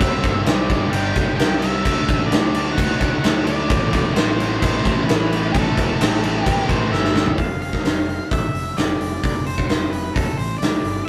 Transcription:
Already playing: E5
0.00 C2 C3 G3 C4 D4 E4 C5, kick, crash
0.23 G1 C3 G3 C4, kick, crash
0.45 C2 C3 G3 C4 D5, snare, crash
0.69 G1 G2 D3 G3 G4 A4 B4, kick, crash
0.91 G1 G2 D3 G3 G5, crash
1.15 G1 G2 D3 G3, kick, crash
1.37 C2 G2 D3 G3 G5, snare, crash
1.59 G2 D3 E5, crash
1.63 G3
1.84 D2 D3 A3 D4 E4 F#4 D5, kick, crash
2.08 A1 D3 A3 D4, kick, crash
2.26 D5
2.31 D2 D3 A3 D4, snare, crash
2.53 D3 A3 D4, crash
2.72 D3 F#5
2.77 D2 A3 D4, kick, crash
2.99 D2 D3 A3 D4, kick, crash
3.18 F#5
3.23 D2 D3 A3 D4, snare, crash
3.44 D3 A3 D4 D5, crash
3.69 A1 A2 E3 A3 C4 A4, kick, crash
3.92 E1 A2 E3 A3, kick, crash
4.14 A1 A2 E3 A3 C5, snare, crash
4.38 A2 E3 A3, crash
4.58 A2 E3 C5
4.62 A1 A3, kick, crash
4.84 A1 A2 E3 A3, kick, crash
5.04 A2 E3 A3 B4
5.09 A1, snare, crash
5.31 A2 E3 A3, crash
5.52 A1 A2 E3 A3 A4, kick, crash
5.76 E1 A2 E3 A3, kick, crash
6.00 A1 A2 E3 A3, snare, crash
6.23 A2 E3 A3, crash
6.44 A1 A2 E3 A3 G4, kick, crash
6.68 A1 A2 E3 A3 C5, kick, crash
6.90 G1 A2 E3 A3 E5, snare
7.04 snare
7.14 A2 E3 A3, snare
7.26 floor tom
7.38 F1 F5, kick, open hi-hat
7.62 F5, open hi-hat
7.73 kick, snare
7.85 F1, snare, open hi-hat
8.09 open hi-hat
8.31 A1 E5, kick, open hi-hat
8.53 F1, open hi-hat
8.77 F1 D5, snare, open hi-hat
9.00 F1, open hi-hat
9.24 F1 D5, kick, open hi-hat
9.46 C5, open hi-hat
9.58 kick
9.68 F1 C5, snare, open hi-hat
9.90 F1 B4, open hi-hat
10.14 F1 A4, kick, open hi-hat
10.37 A1 C5, open hi-hat
10.58 D2 D5, open hi-hat
10.63 snare
10.83 G1, open hi-hat
11.05 E5

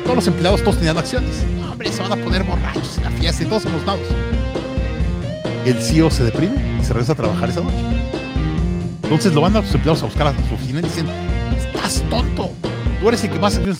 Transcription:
Already playing: F4
0.05 F2 F3, snare, open hi-hat
0.27 A#4, open hi-hat
0.50 A#2 A#3, kick, open hi-hat
0.73 C3 C4 C5, kick, open hi-hat
0.95 C5, snare, open hi-hat
1.17 D#2 D#3, kick, open hi-hat
1.40 F2 F3, kick, open hi-hat
1.63 muted fingered electric bass stroke, muted distorted electric guitar stroke, open hi-hat
1.85 A#2 A#3, snare, open hi-hat
2.08 open hi-hat
2.30 G2 G3, kick, open hi-hat
2.53 C2 C3, kick, open hi-hat
2.75 muted fingered electric bass stroke, muted distorted electric guitar stroke, snare, open hi-hat
2.98 A#1 A#2, kick, open hi-hat
3.20 C2 C3, kick, open hi-hat
3.42 F4, muted distorted electric guitar stroke, muted fingered electric bass stroke, open hi-hat
3.65 F2 F3, snare, open hi-hat
3.88 A#4, open hi-hat
4.09 A#2 A#3, kick, open hi-hat
4.32 C3 C4 C5, kick, open hi-hat
4.54 C5, snare, open hi-hat
4.77 D#2 D#3, kick, open hi-hat
5.00 F2 F3, kick, open hi-hat
5.22 D#5, muted distorted electric guitar stroke, muted fingered electric bass stroke, open hi-hat
5.44 A#2 A#3, snare, open hi-hat
5.68 open hi-hat
5.73 C#5
5.90 G2 G3 C5, kick, open hi-hat
6.12 C2 C3 C5, kick, open hi-hat
6.34 D#5, muted distorted electric guitar stroke, muted fingered electric bass stroke, snare, open hi-hat
6.56 A#1 A#2, kick, open hi-hat
6.79 C2 C3, kick, open hi-hat
7.01 muted fingered electric bass stroke, muted distorted electric guitar stroke, open hi-hat
7.23 F2 F3, snare, open hi-hat
7.46 F5, open hi-hat
7.68 A#2 A#3, kick, open hi-hat
7.91 C3 C4 C5, kick, open hi-hat
8.13 C5, snare, open hi-hat
8.35 D#2 D#3 G4, kick, open hi-hat
8.57 F2 F3, kick, open hi-hat
8.80 muted distorted electric guitar stroke, muted fingered electric bass stroke, open hi-hat
9.03 A#2 A#3, snare, open hi-hat
9.26 open hi-hat
9.48 G2 G3, kick, open hi-hat
9.70 C2 C3, kick, open hi-hat
9.93 muted distorted electric guitar stroke, muted fingered electric bass stroke, snare, open hi-hat
10.15 A#1 A#2, kick, open hi-hat
10.38 C2 C3, kick, open hi-hat
10.61 muted distorted electric guitar stroke, muted fingered electric bass stroke, open hi-hat
10.83 F2 F3, snare, open hi-hat
11.06 F5, open hi-hat
11.29 A#2 A#3, kick, open hi-hat
11.51 C3 C4 C5, kick, open hi-hat
11.74 C5, snare, open hi-hat
11.96 D#2 D#3 G4, kick, open hi-hat
12.19 F2 F3, kick, open hi-hat
12.41 muted distorted electric guitar stroke, muted fingered electric bass stroke, open hi-hat
12.63 A#2 A#3, snare, open hi-hat
12.86 G2 G3, kick, open hi-hat
13.09 G4, snare
13.31 A#4, mid tom
13.53 A#2 A#3 C5, kick

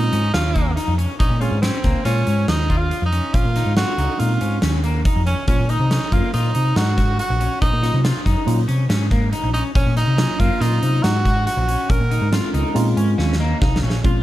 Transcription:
Already playing: G#3 C4 C#4 D#4 F4
0.13 G#2 C#4, closed hi-hat
0.34 D#2 C#4 F4, snare, closed hi-hat
0.55 A#3, kick, closed hi-hat
0.76 D#4, snare, closed hi-hat
0.88 F2
0.98 C#4, closed hi-hat
1.19 A#1 C#4 D#4, kick, closed hi-hat
1.30 A#2
1.40 G#3 C4 C#4 F4 G#4, closed hi-hat
1.51 G#2
1.62 C4 C#4, snare, closed hi-hat
1.84 C#2 A#3, kick, snare, closed hi-hat
2.04 A#2 G#3 C#4 F4 C5, snare, closed hi-hat
2.27 G#2 C#4, closed hi-hat
2.48 D#2 D#4, snare, closed hi-hat
2.70 F4, kick, closed hi-hat
2.77 F4
2.91 closed hi-hat
3.02 F2 D#4
3.13 C#4, closed hi-hat
3.33 A#1 F4, kick, closed hi-hat
3.45 A#2
3.56 D#4, snare, closed hi-hat
3.66 G#2
3.76 G#3 C4 C#4 F4 F#4, snare, closed hi-hat
3.98 C#2 D#4, closed hi-hat
4.19 A#2 G#3 C4 C#4 D#4 F4, closed hi-hat
4.41 G#2 C#4, closed hi-hat
4.62 D#2 C#4, snare, closed hi-hat
4.84 A#3, closed hi-hat
5.05 D#4, kick, closed hi-hat
5.16 F2
5.26 C#4, closed hi-hat
5.47 A#1 F#3 A#3 C#4 F4, kick, closed hi-hat
5.59 A#2
5.69 D#4, closed hi-hat
5.80 C3
5.91 C#4, snare, closed hi-hat
6.11 F#2 F#3 A#3 C#4 F4, kick, closed hi-hat
6.34 A#2 D#4 F4, closed hi-hat
6.55 C3 D#4, closed hi-hat
6.76 G#2 F#4, snare, closed hi-hat
6.98 F#4, kick, snare, closed hi-hat
7.19 F#4, closed hi-hat
7.30 A#1
7.40 C#4, closed hi-hat
7.62 A#1 D#4, kick, closed hi-hat
7.73 A#2
7.81 F#3 A#3 C#4 D#4 F4, snare, closed hi-hat
7.94 C3
8.04 F4, snare, closed hi-hat
8.26 F#2 D#4, kick, snare, closed hi-hat
8.46 A#2 F#3 A#3 C#4 F4, closed hi-hat
8.68 C3 C#4, closed hi-hat
8.89 G#2 C#4, snare, closed hi-hat
9.11 A#3, kick, snare, closed hi-hat
9.32 D#4, closed hi-hat
9.43 A#1
9.53 C#4 D#4, closed hi-hat
9.75 A#1 C#4, kick, closed hi-hat
9.87 A#2
9.96 D#4, snare, closed hi-hat
10.07 C3
10.17 F#3 A#3 C#4 F4, snare, closed hi-hat
10.39 F#2 A#3 F4, kick, closed hi-hat
10.60 A#2 F#3 A#3 C#4 D#4 F4, snare, closed hi-hat
10.82 C3 D#4, closed hi-hat
11.03 G#2 F#4, snare, closed hi-hat
11.25 F#4, kick, snare, closed hi-hat
11.47 F#4, snare, closed hi-hat
11.57 A#1
11.68 C#4, closed hi-hat
11.90 A#1 A#4, kick, closed hi-hat
12.00 A#2
12.11 D#4, closed hi-hat
12.22 G#2
12.31 G#3 C4 C#4 F4, snare, closed hi-hat
12.54 C#2 D#4, closed hi-hat
12.74 A#2 G#3 C4 C#4 F4, closed hi-hat
12.97 G#2 C#4 G#5, closed hi-hat
13.18 D#2 C#4 F5, snare
13.33 snare
13.40 A#3 D#5
13.62 C2 D#4 F5, kick, snare
13.76 snare
13.83 A#1 C#4
13.90 snare
14.04 A#1 G#3 C4 C#4 F4, kick, closed hi-hat

